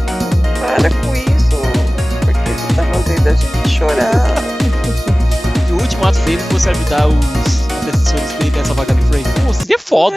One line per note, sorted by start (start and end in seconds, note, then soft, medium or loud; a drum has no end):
0.00 0.70 D#4 medium
0.00 0.70 A#4 medium
0.00 9.63 D#5 medium
0.00 9.63 D#6 medium
0.08 0.25 A#3 medium
0.08 0.25 D#4 medium
0.08 0.25 F#4 medium
0.08 0.25 A#4 medium
0.08 0.25 C#5 medium
0.08 0.25 F#5 loud
0.08 snare medium
0.08 closed hi-hat medium
0.08 open hi-hat loud
0.20 closed hi-hat soft
0.20 tambourine medium
0.20 high conga loud
0.31 1.27 F4 medium
0.31 kick loud
0.31 closed hi-hat medium
0.31 tambourine medium
0.44 0.53 A#3 medium
0.44 0.53 D#4 medium
0.44 0.53 F4 medium
0.44 0.53 G#4 medium
0.44 0.53 C5 medium
0.44 0.65 D#5 medium
0.44 0.53 F5 medium
0.44 closed hi-hat soft
0.44 tambourine soft
0.55 0.72 A#3 medium
0.55 0.72 D#4 medium
0.55 0.72 F4 medium
0.55 0.72 G#4 medium
0.55 0.72 C5 medium
0.55 0.72 D#5 loud
0.55 closed hi-hat medium
0.55 open hi-hat loud
0.68 0.89 D#5 medium
0.68 closed hi-hat soft
0.68 tambourine medium
0.75 1.66 F5 medium
0.75 2.61 G#5 medium
0.79 kick loud
0.79 snare loud
0.79 closed hi-hat medium
0.79 tambourine medium
0.92 1.01 A#3 loud
0.92 1.01 D#4 medium
0.92 1.01 F4 medium
0.92 1.01 G#4 medium
0.92 1.01 C5 medium
0.92 1.01 D#5 loud
0.92 snare soft
0.92 closed hi-hat soft
0.92 tambourine soft
1.03 1.19 A#1 medium
1.03 closed hi-hat medium
1.03 open hi-hat loud
1.15 tambourine medium
1.27 1.35 A#1 loud
1.27 1.38 A#2 medium
1.27 2.22 F#3 medium
1.27 1.38 C#4 medium
1.27 1.38 F4 medium
1.27 1.38 F#4 medium
1.27 1.38 A#4 medium
1.27 1.38 F5 medium
1.27 kick loud
1.27 closed hi-hat medium
1.27 tambourine medium
1.39 1.55 A#1 medium
1.39 closed hi-hat soft
1.39 tambourine soft
1.39 high conga medium
1.51 closed hi-hat medium
1.51 open hi-hat loud
1.63 1.71 A#1 medium
1.63 1.95 A#2 medium
1.63 1.95 C#4 medium
1.63 1.95 F4 medium
1.63 1.95 F#4 medium
1.63 1.96 A#4 medium
1.63 1.84 D#5 loud
1.63 1.95 D#5 medium
1.63 closed hi-hat soft
1.63 tambourine medium
1.70 2.61 C#5 medium
1.70 2.61 A#5 medium
1.74 kick loud
1.74 snare loud
1.74 closed hi-hat medium
1.74 tambourine medium
1.87 closed hi-hat soft
1.87 tambourine soft
1.98 2.15 A#2 medium
1.98 2.15 C#4 medium
1.98 2.15 F4 medium
1.98 2.15 F#4 medium
1.98 2.15 A#4 medium
1.98 2.06 C#5 loud
1.98 2.15 F5 loud
1.98 kick medium
1.98 closed hi-hat medium
1.98 open hi-hat loud
2.10 2.18 C#5 medium
2.10 closed hi-hat soft
2.10 tambourine medium
2.10 high conga medium
2.22 4.51 A#4 medium
2.22 kick loud
2.22 closed hi-hat medium
2.22 open hi-hat medium
2.22 tambourine medium
2.34 2.44 A#2 medium
2.34 2.44 C#4 medium
2.34 2.44 F4 medium
2.34 2.44 G#4 medium
2.34 2.44 A#4 medium
2.34 2.44 F5 loud
2.34 closed hi-hat soft
2.34 tambourine soft
2.46 2.54 A#1 medium
2.46 2.79 A#2 loud
2.46 2.79 C#4 medium
2.46 2.79 F4 medium
2.46 2.79 G#4 medium
2.46 2.79 A#4 medium
2.46 2.79 G#5 loud
2.46 cross-stick medium
2.46 closed hi-hat medium
2.46 open hi-hat loud
2.58 snare soft
2.58 closed hi-hat soft
2.58 tambourine medium
2.65 3.56 C#6 medium
2.69 2.78 A#2 medium
2.69 kick loud
2.69 snare loud
2.69 closed hi-hat medium
2.69 tambourine medium
2.82 2.92 A#2 loud
2.82 2.92 C#4 medium
2.82 2.92 F4 medium
2.82 2.92 G#4 medium
2.82 2.92 A#4 medium
2.82 2.92 D#5 loud
2.82 snare soft
2.82 closed hi-hat soft
2.82 tambourine soft
2.93 3.02 G#1 medium
2.93 closed hi-hat medium
2.93 open hi-hat loud
3.06 3.14 D#2 loud
3.06 cross-stick medium
3.06 closed hi-hat soft
3.06 tambourine medium
3.17 3.26 A#1 loud
3.17 3.28 A#3 medium
3.17 4.51 D#4 medium
3.17 3.28 D#4 medium
3.17 3.28 F#4 medium
3.17 3.28 A#4 medium
3.17 3.28 C#5 medium
3.17 3.28 F#5 loud
3.17 kick loud
3.17 closed hi-hat medium
3.17 tambourine medium
3.29 3.45 A#1 medium
3.29 closed hi-hat soft
3.29 tambourine soft
3.29 high conga medium
3.41 closed hi-hat medium
3.41 open hi-hat loud
3.41 ride medium
3.54 3.61 A#1 medium
3.54 3.86 A#3 medium
3.54 3.86 D#4 medium
3.54 3.86 F#4 medium
3.54 3.86 A#4 medium
3.54 3.86 C#5 medium
3.54 3.86 F5 medium
3.54 snare medium
3.54 closed hi-hat soft
3.54 tambourine medium
3.64 kick loud
3.64 snare loud
3.64 closed hi-hat medium
3.64 tambourine medium
3.77 closed hi-hat soft
3.77 tambourine soft
3.88 4.05 A#3 medium
3.88 4.05 D#4 medium
3.88 4.05 F#4 medium
3.88 4.06 A#4 medium
3.88 4.05 C#5 medium
3.88 4.05 F#5 loud
3.88 snare medium
3.88 closed hi-hat medium
3.88 open hi-hat loud
3.88 ride medium
4.01 closed hi-hat soft
4.01 tambourine medium
4.01 high conga medium
4.12 5.08 F4 medium
4.12 kick loud
4.12 closed hi-hat medium
4.12 tambourine medium
4.25 4.34 A#3 medium
4.25 4.34 D#4 medium
4.25 4.34 F4 medium
4.25 4.34 G#4 medium
4.25 4.34 C5 medium
4.25 4.46 D#5 medium
4.25 4.34 F5 loud
4.25 closed hi-hat soft
4.25 tambourine soft
4.36 4.53 A#3 medium
4.36 4.53 D#4 medium
4.36 4.53 F4 medium
4.36 4.53 G#4 medium
4.36 4.53 C5 medium
4.36 4.53 D#5 loud
4.36 closed hi-hat medium
4.36 open hi-hat loud
4.36 ride medium
4.49 4.70 D#5 loud
4.49 closed hi-hat soft
4.49 tambourine medium
4.55 5.46 F5 medium
4.55 6.42 G#5 medium
4.60 kick loud
4.60 snare loud
4.60 closed hi-hat medium
4.60 tambourine medium
4.72 4.82 A#3 loud
4.72 4.82 D#4 medium
4.72 4.82 F4 medium
4.72 4.82 G#4 medium
4.72 4.82 C5 medium
4.72 4.82 D#5 loud
4.72 snare soft
4.72 closed hi-hat soft
4.72 tambourine soft
4.84 5.00 A#1 medium
4.84 closed hi-hat medium
4.84 open hi-hat loud
4.84 ride medium
4.96 closed hi-hat soft
4.96 tambourine medium
5.07 5.16 A#1 loud
5.07 5.18 A#2 medium
5.07 6.03 F#3 medium
5.07 5.18 C#4 medium
5.07 5.19 F4 medium
5.07 5.18 F#4 medium
5.07 5.18 A#4 medium
5.07 5.18 F5 medium
5.07 kick loud
5.07 closed hi-hat medium
5.07 tambourine medium
5.20 5.36 A#1 medium
5.20 closed hi-hat soft
5.20 tambourine soft
5.20 high conga medium
5.24 6.42 C#5 medium
5.31 5.40 D#5 medium
5.31 closed hi-hat medium
5.31 open hi-hat loud
5.31 ride medium
5.44 5.52 A#1 medium
5.44 5.76 A#2 medium
5.44 5.76 C#4 medium
5.44 5.76 F4 medium
5.44 5.76 F#4 medium
5.44 5.76 A#4 medium
5.44 5.76 D#5 medium
5.44 5.51 D#5 medium
5.44 closed hi-hat soft
5.44 tambourine medium
5.49 6.42 A#5 medium
5.55 kick loud
5.55 snare loud
5.55 closed hi-hat medium
5.55 tambourine medium
5.68 closed hi-hat soft
5.68 tambourine soft
5.79 5.96 A#2 loud
5.79 5.96 C#4 medium
5.79 5.96 F4 medium
5.79 5.96 F#4 medium
5.79 5.96 A#4 medium
5.79 5.96 F5 loud
5.79 kick medium
5.79 closed hi-hat medium
5.79 open hi-hat loud
5.79 ride medium
5.92 tambourine medium
5.92 high conga medium
6.03 8.32 A#4 medium
6.03 6.11 A#4 medium
6.03 kick loud
6.03 closed hi-hat loud
6.03 open hi-hat medium
6.03 tambourine medium
6.15 6.24 A#2 medium
6.15 6.24 C#4 medium
6.15 6.24 F4 medium
6.15 6.24 G#4 medium
6.15 6.24 A#4 medium
6.15 6.23 A#4 medium
6.15 6.24 F5 loud
6.15 closed hi-hat soft
6.15 tambourine soft
6.27 6.35 A#1 medium
6.27 6.44 A#2 medium
6.27 6.44 C#4 medium
6.27 6.44 F4 medium
6.27 6.44 G#4 medium
6.27 6.44 A#4 medium
6.27 6.63 C#5 medium
6.27 6.44 D#5 loud
6.27 cross-stick medium
6.27 closed hi-hat medium
6.27 open hi-hat loud
6.27 ride medium
6.39 snare soft
6.39 closed hi-hat soft
6.39 tambourine medium
6.46 7.37 C#6 medium
6.50 kick loud
6.50 snare loud
6.50 closed hi-hat loud
6.50 closed hi-hat medium
6.50 tambourine medium
6.63 6.71 F1 loud
6.63 6.73 A#2 loud
6.63 6.73 C#4 medium
6.63 6.73 F4 medium
6.63 6.73 G#4 medium
6.63 6.73 A#4 loud
6.63 6.73 D#5 loud
6.63 snare soft
6.63 closed hi-hat soft
6.63 tambourine soft
6.74 6.91 A#1 medium
6.74 closed hi-hat medium
6.74 open hi-hat loud
6.74 ride medium
6.87 cross-stick medium
6.87 closed hi-hat soft
6.87 tambourine medium
6.98 7.07 A#1 loud
6.98 7.09 A#3 medium
6.98 7.09 D#4 medium
6.98 8.32 D#4 medium
6.98 7.09 F#4 medium
6.98 7.09 A#4 medium
6.98 7.09 C#5 medium
6.98 7.09 F#5 loud
6.98 kick loud
6.98 closed hi-hat medium
6.98 tambourine medium
7.10 7.26 A#1 medium
7.10 closed hi-hat soft
7.10 tambourine soft
7.10 high conga loud
7.22 closed hi-hat medium
7.22 open hi-hat loud
7.22 ride medium
7.35 7.42 A#1 medium
7.35 7.67 A#3 medium
7.35 7.67 D#4 medium
7.35 7.67 F#4 medium
7.35 7.67 A#4 medium
7.35 7.67 C#5 medium
7.35 7.67 F5 medium
7.35 snare medium
7.35 closed hi-hat soft
7.35 tambourine medium
7.45 kick loud
7.45 snare loud
7.45 closed hi-hat medium
7.45 tambourine medium
7.58 closed hi-hat soft
7.58 tambourine soft
7.69 7.87 A#3 loud
7.69 7.87 D#4 medium
7.69 7.86 F#4 medium
7.69 7.86 A#4 medium
7.69 7.87 C#5 medium
7.69 7.86 F#5 loud
7.69 closed hi-hat medium
7.69 open hi-hat loud
7.69 ride medium
7.82 closed hi-hat soft
7.82 tambourine medium
7.82 high conga medium
7.93 8.88 F4 medium
7.93 kick loud
7.93 closed hi-hat loud
7.93 closed hi-hat medium
7.93 tambourine medium
8.06 8.15 A#3 medium
8.06 8.15 D#4 medium
8.06 8.15 F4 medium
8.06 8.15 G#4 medium
8.06 8.15 C5 medium
8.06 8.27 D#5 medium
8.06 8.15 F5 loud
8.06 closed hi-hat soft
8.06 closed hi-hat medium
8.06 tambourine soft
8.12 9.27 F5 medium
8.17 8.34 A#3 medium
8.17 8.34 D#4 medium
8.17 8.34 F4 medium
8.17 8.34 G#4 medium
8.17 8.34 C5 medium
8.17 8.34 D#5 loud
8.17 snare loud
8.17 closed hi-hat medium
8.17 open hi-hat loud
8.17 ride medium
8.30 8.51 D#5 loud
8.30 snare loud
8.30 closed hi-hat soft
8.30 closed hi-hat medium
8.30 tambourine medium
8.36 9.63 G#5 medium
8.41 kick loud
8.41 snare loud
8.41 closed hi-hat loud
8.41 closed hi-hat medium
8.41 tambourine medium
8.54 8.63 A#3 loud
8.54 8.63 D#4 medium
8.54 8.63 F4 medium
8.54 8.63 G#4 medium
8.54 8.63 C5 medium
8.54 8.63 D#5 loud
8.54 snare loud
8.54 closed hi-hat soft
8.54 closed hi-hat medium
8.54 tambourine soft
8.65 8.81 A#1 medium
8.65 snare loud
8.65 closed hi-hat medium
8.65 open hi-hat loud
8.65 ride medium
8.78 snare loud
8.78 closed hi-hat soft
8.78 closed hi-hat medium
8.78 tambourine medium
8.88 8.97 A#1 loud
8.88 9.00 A#2 medium
8.88 9.63 F#3 medium
8.88 9.00 C#4 medium
8.88 9.00 F4 medium
8.88 9.00 F#4 medium
8.88 9.00 A#4 medium
8.88 9.00 F5 medium
8.88 kick loud
8.88 closed hi-hat loud
8.88 closed hi-hat medium
8.88 tambourine medium
9.01 9.17 A#1 medium
9.01 closed hi-hat soft
9.01 tambourine soft
9.01 high conga medium
9.12 closed hi-hat medium
9.12 open hi-hat loud
9.12 ride medium
9.20 9.63 C#5 medium
9.24 9.33 A#1 medium
9.24 9.57 A#2 medium
9.24 9.57 C#4 medium
9.24 9.57 F4 medium
9.24 9.57 F#4 medium
9.24 9.57 A#4 medium
9.24 9.57 D#5 medium
9.24 9.46 D#5 loud
9.24 closed hi-hat soft
9.24 tambourine medium
9.31 9.63 A#5 medium
9.36 kick loud
9.36 snare loud
9.36 closed hi-hat medium
9.36 tambourine medium
9.48 closed hi-hat soft
9.48 tambourine soft
9.60 9.63 A#2 medium
9.60 9.63 C#4 medium
9.60 9.63 F4 medium
9.60 9.63 F#4 medium
9.60 9.63 A#4 medium
9.60 9.63 C#5 loud
9.60 9.63 F5 loud
9.60 kick medium
9.60 closed hi-hat medium
9.60 open hi-hat loud
9.60 ride medium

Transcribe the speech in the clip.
Hum. Para com isso. Por que você tá fazendo a gente chorar? Que o último ato dele fosse ajudar os antecessores dele a salvar Gallifrey. Pô, seria foda!